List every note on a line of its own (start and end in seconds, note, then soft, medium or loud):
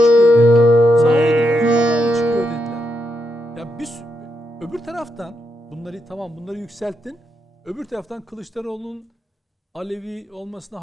0.00 0.34 A#2 medium
0.00 0.98 D#3 medium
0.00 1.60 A#3 medium
0.00 2.39 A#4 medium
0.34 7.49 A#2 medium
0.98 8.13 D#3 medium
1.60 7.50 A#3 medium